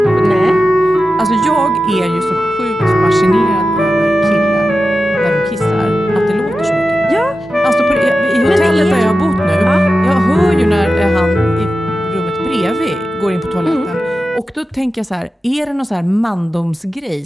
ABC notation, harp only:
X:1
M:3/4
L:1/8
Q:1/4=63
K:Emix
V:1 name="Harp"
[A,,,E] A, E A, B, A, | A,,, G, E G, A, G, | A,,, A, E A, B, A, | F,, [DF] F,, [DA] E,, [DE] |
A,, A, E A, B, A, |]